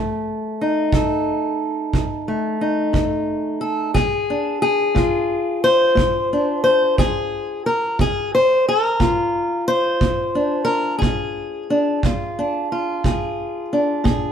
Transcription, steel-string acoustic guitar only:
Already playing: F2 A3
0.61 D#4
0.93 F2 A4
1.94 F2
2.28 A3
2.61 D#4
2.93 F2
3.61 A4
3.94 A#2 G#4
4.30 D4
4.62 G#4
4.95 A#2 F4
5.64 C5
5.95 A#2
6.33 D4
6.64 C5
6.99 A#2 G#4
7.66 A#4
7.99 A#2 G#4
8.35 C5
8.69 A#4
9.00 A#2 F4
9.68 C5
10.01 A#2
10.35 D4
10.65 A#4
10.98 A#2 G#4
11.70 D4
12.06 A#2 F4
12.39 D4
12.72 F4
13.05 A#2 G#4
13.73 D4
14.04 A#2 G#4

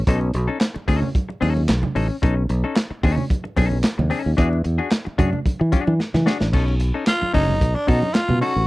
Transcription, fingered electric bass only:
0.07 B1
0.34 B1
0.76 muted fingered electric bass stroke
0.88 D2
1.42 D#2
1.69 B1
1.96 A1
2.23 B1
2.50 B1
2.91 muted fingered electric bass stroke
3.04 D#2
3.58 B1
3.99 D#2
4.26 D#2
4.38 E2
4.65 E2
5.07 muted fingered electric bass stroke
5.19 F#2
5.61 E3
5.87 E3
6.14 E3
6.41 A1
6.54 B1
7.23 muted fingered electric bass stroke
7.35 F#1
7.61 B1
7.89 B2
8.30 B2
8.56 A1

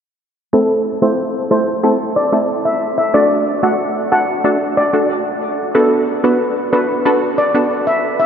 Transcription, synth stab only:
0.53 A3 C4 E4 A4
1.02 A3 C4 E4 A4
1.51 A3 C4 E4 A4
1.83 A3 C4 E4 A4
2.32 A3 C4 E4 A4
3.14 A3 D4 F#4 A4
3.63 A3 D4 F#4 A4
4.12 A3 D4 F#4 A4
4.44 A3 D4 F#4 A4
4.93 A3 D4 F#4 A4
5.75 B3 D4 F#4 A4
6.24 B3 D4 F#4 A4
6.73 B3 D4 F#4 A4
7.05 B3 D4 F#4 A4
7.54 B3 D4 F#4 A4

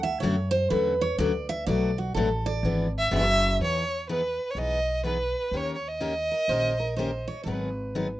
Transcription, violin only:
2.99 E5
3.16 E5
3.64 C#5
4.10 B4
4.51 C#5
4.58 D#5
5.07 B4
5.57 C#5
5.75 C#5
5.88 D#5

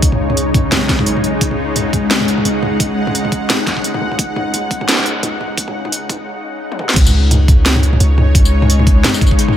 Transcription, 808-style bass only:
Already playing: C#2
0.72 B1
1.41 C#2
2.45 C#2
4.01 C#2
4.19 C#2
5.23 C#2
6.96 C#2
8.01 C#2

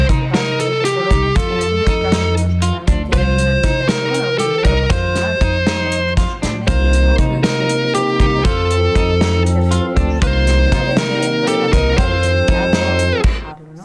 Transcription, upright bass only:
0.09 C3
1.11 C2
1.36 F2
1.87 F2
2.88 D2
3.13 C2
3.64 C3
4.65 C2
4.90 F2
5.41 F2
6.43 A2
6.68 C2
7.18 C3
8.20 C2
8.45 F2
8.95 F2
9.97 D2
10.22 C2
10.72 C3
11.73 C2
11.98 F2
12.48 F2

